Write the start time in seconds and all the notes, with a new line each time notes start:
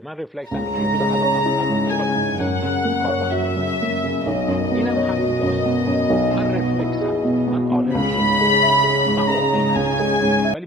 0.49 C#2 C#3 A#5
0.77 G#2
0.99 G#3
1.23 C#5
1.45 E4
1.69 G#2
1.90 G#3 G#5
2.15 G#2
2.37 F#2 F#5
2.63 C#3
2.85 A#3
3.08 C#5
3.32 F#4 E5
3.57 C#3
3.82 A#3
4.04 C#3
4.25 B1 B2 D#5
4.48 F#2
4.71 B3
4.95 C#5
5.19 F#4
5.42 F#2
5.65 B3
5.87 F#2
6.10 B1
6.33 B2
6.55 B3
6.79 E4
7.01 G#4
7.25 B2
7.47 B3
7.71 B2
7.93 C#2 C#3 B5
8.18 G#2
8.41 G#3
8.62 E5
8.83 G#4
9.06 G#2
9.28 G#3 A#5
9.53 G#2
9.75 C#2 G#5
9.99 G#3
10.21 G#2
10.44 E5